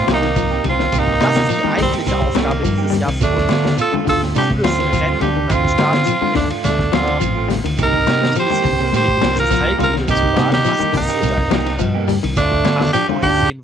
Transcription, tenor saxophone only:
0.14 0.64 D#4 medium
0.69 1.00 F4 loud
0.99 1.81 D#4 loud
1.82 1.94 C4 medium
2.08 2.34 C4 medium
2.38 2.90 A#3 medium
3.23 3.76 D4 loud
3.81 3.93 A4 loud
4.09 4.22 A4 loud
4.38 4.50 G4 loud
4.64 5.17 F4 loud
5.22 5.53 G4 medium
5.51 6.36 F4 loud
6.36 6.49 D4 medium
6.64 6.91 D4 medium
6.94 7.49 F4 medium
7.83 8.34 A#4 loud
8.40 8.91 C5 loud
8.96 9.35 C5 loud
9.40 9.78 A#4 loud
9.83 9.95 A#4 medium
10.11 10.50 G4 loud
10.53 10.92 G4 loud
10.97 11.77 D#4 medium
12.38 12.91 D4 loud
12.93 13.06 G4 loud
13.23 13.50 G4 loud

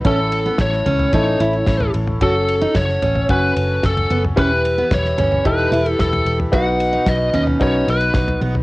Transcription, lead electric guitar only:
0.07 0.57 A4 medium
0.61 1.11 C#5 medium
1.14 1.91 C#5 medium
2.23 2.77 A4 medium
2.76 3.26 C#5 medium
3.31 3.85 B4 loud
3.86 4.22 A4 medium
4.39 4.93 B4 loud
4.94 5.48 C#5 loud
5.47 5.90 B4 medium
5.90 6.00 A4 medium
6.00 6.37 A4 medium
6.54 7.09 F#5 loud
7.08 7.34 D#5 loud
7.35 7.42 D#5 loud
7.62 7.89 C#5 medium
7.90 8.39 B4 medium

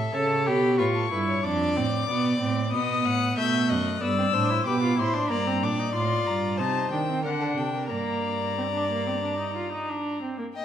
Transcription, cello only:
0.00 0.14 A2 medium
0.15 0.50 C#3 medium
0.48 0.82 B2 medium
0.80 1.12 A2 medium
1.13 1.44 G2 medium
1.45 1.79 F2 medium
1.77 2.08 A2 medium
2.09 2.40 B2 medium
2.41 2.75 A2 medium
2.73 3.06 B2 medium
3.05 3.37 A2 medium
3.38 3.72 B2 medium
3.70 4.02 F#2 medium
4.02 4.33 G2 medium
4.34 4.66 A2 medium
4.67 5.01 B2 medium
4.99 5.30 A2 medium
5.31 5.65 G2 medium
5.63 5.95 A#2 medium
5.95 6.27 A2 medium
6.28 6.61 G2 medium
6.60 6.92 C3 medium
6.92 7.26 D#3 medium
7.25 7.57 D3 medium
7.57 7.92 C3 medium
7.91 10.22 G2 medium

